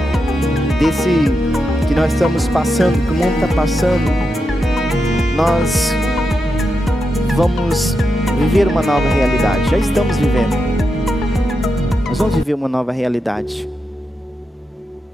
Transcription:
Already playing: cello D#4, ambient pad D#4 F4 A#4 C#5
0.00 detuned saw bass C#2
0.14 felt piano B3, cello C#4, synth arpeggio sound A#4, kick, shaker
0.28 synth arpeggio sound G4, shaker
0.42 felt piano A#3, ambient pad G5, mid tom, shaker
0.56 synth arpeggio sound G5, shaker
0.70 cello D#4, kick, shaker
0.84 synth arpeggio sound A#4
0.98 felt piano A#3, synth arpeggio sound G4, shaker
1.26 detuned saw bass D#1, felt piano A#3, cello A#3, synth arpeggio sound G5, kick, shaker
1.54 felt piano C#4, synth arpeggio sound A#4, shaker
1.68 detuned saw bass C#2, synth arpeggio sound G4
1.82 felt piano D#4, kick, shaker
1.96 synth arpeggio sound G5, mid tom
2.10 shaker
2.25 detuned saw bass C#2, synth arpeggio sound A#4
2.38 detuned saw bass C#2, felt piano B3, synth arpeggio sound G4, kick, shaker
2.52 shaker
2.66 felt piano A#3, shaker
2.80 synth arpeggio sound G5, mid tom, shaker
2.94 kick, shaker
3.08 synth arpeggio sound D#5
3.22 detuned saw bass D#1, felt piano A#3, cello B3, synth arpeggio sound A#5, shaker
3.36 mid tom
3.50 detuned saw bass G#1, ambient pad G#3, felt piano A#3, cello C#4, synth arpeggio sound G#4, kick, shaker
3.59 ambient pad G#4
3.78 cello B3, felt piano B3, synth arpeggio sound G#5, shaker
4.06 felt piano D#4, synth arpeggio sound A#4, kick, shaker
4.21 synth arpeggio sound G#4, mid tom
4.35 cello C#4, shaker
4.49 detuned saw bass F#1, synth arpeggio sound G#5
4.63 felt piano B3, cello D#4, kick, shaker
4.77 synth arpeggio sound A#4, shaker
4.91 felt piano A#3, cello F4, synth arpeggio sound G#4, mid tom, shaker
5.05 shaker
5.19 synth arpeggio sound G#5, kick, shaker
5.47 felt piano A#3, cello D#4, synth arpeggio sound A#4, shaker
5.61 synth arpeggio sound G#4
5.75 detuned saw bass G#1, felt piano A#3, kick, shaker
5.89 synth arpeggio sound G#5
6.02 felt piano B3, shaker
6.17 detuned saw bass F#1, synth arpeggio sound A#4
6.31 felt piano D#4, synth arpeggio sound G#4, kick, shaker
6.45 mid tom
6.59 synth arpeggio sound G#5, shaker
6.73 detuned saw bass F#1
6.87 felt piano B3, synth arpeggio sound A#4, kick, shaker
7.01 synth arpeggio sound G#4, shaker
7.15 felt piano A#3, shaker
7.29 synth arpeggio sound G#5, mid tom, shaker
7.43 kick, shaker
7.57 synth arpeggio sound A#4
7.71 felt piano A#3, synth arpeggio sound G#4, shaker
7.85 mid tom
7.99 detuned saw bass G#1, cello G#3, felt piano A#3, synth arpeggio sound G#5, kick, shaker
8.27 cello A#3, felt piano B3, synth arpeggio sound A#4, shaker
8.41 synth arpeggio sound G#4
8.55 felt piano D#4, kick, shaker
8.69 synth arpeggio sound G#5, mid tom
8.83 cello D#4, shaker
8.97 detuned saw bass F#1, synth arpeggio sound A#4
9.11 felt piano B3, synth arpeggio sound G#4, kick, shaker
9.25 shaker
9.39 felt piano A#3, synth arpeggio sound G#5, mid tom, shaker
9.53 shaker
9.67 cello C#4, synth arpeggio sound A#4, kick, shaker
9.81 synth arpeggio sound G#4
9.95 felt piano A#3, cello B3, shaker
10.09 synth arpeggio sound G#5
10.23 detuned saw bass G#1, felt piano A#3, kick, shaker
10.37 synth arpeggio sound A#4
10.51 cello G#3, felt piano B3, synth arpeggio sound G#4, shaker
10.65 detuned saw bass F#1
10.79 cello A#3, felt piano D#4, synth arpeggio sound G#5, kick, shaker
10.93 mid tom
11.07 synth arpeggio sound A#4, shaker
11.22 detuned saw bass F#1, synth arpeggio sound G#4
11.35 felt piano B3, kick, shaker
11.49 synth arpeggio sound G#5, shaker
11.63 felt piano A#3, synth arpeggio sound D#5, shaker
11.77 mid tom, shaker
11.91 synth arpeggio sound A#4, kick, shaker
12.06 synth arpeggio sound B5
12.19 felt piano A#3, synth arpeggio sound A#4, shaker
12.33 synth arpeggio sound G#4, mid tom

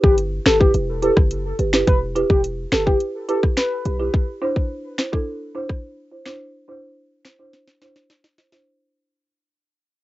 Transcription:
0.03 808-style bass G1, soft synth lead G4, kick
0.18 closed hi-hat
0.45 808-style bass G1, marimba G4 B4, soft synth lead A4, finger snap, snare, closed hi-hat
0.60 marimba E4 G4 B4, soft synth lead G4, kick
0.74 808-style bass E1, closed hi-hat
1.02 marimba E4 G4 B4, soft synth lead A4, closed hi-hat
1.17 808-style bass F#1, kick, cross-stick
1.31 closed hi-hat
1.59 808-style bass G1, marimba G4 B4, closed hi-hat
1.73 marimba E4 G4 B4, finger snap, snare
1.87 808-style bass E1, soft synth lead B4, kick, closed hi-hat
2.15 marimba E4 G4 B4, closed hi-hat
2.30 808-style bass E1, soft synth lead G4, kick
2.44 closed hi-hat
2.72 808-style bass F#1, marimba G4 B4, soft synth lead A4, finger snap, snare, closed hi-hat
2.86 marimba E4 G4 B4, soft synth lead G4, kick
3.00 closed hi-hat
3.29 marimba E4 G4 B4, soft synth lead A4, closed hi-hat
3.43 kick, cross-stick
3.57 soft synth lead B4, finger snap, snare, closed hi-hat
3.85 808-style bass B1, marimba G4 B4, closed hi-hat
3.99 marimba E4 G4 B4
4.14 kick
4.42 marimba D4 E4 C5
4.56 kick
4.98 marimba E4 C5, finger snap, snare
5.13 marimba D4 E4 A4, kick
5.55 marimba D4 E4 C5
5.70 kick, cross-stick
6.12 marimba E4 C5
6.26 marimba D4 E4 C5, finger snap, snare
6.68 marimba D4 E4 C5
7.25 marimba E4 C5, finger snap, snare
7.39 marimba D4 E4 C5
7.53 snare
7.68 snare
7.82 marimba D4 E4 C5, snare
7.96 snare
8.10 snare
8.24 snare
8.38 marimba E4 C5, snare
8.52 marimba D4 E4 C5, snare

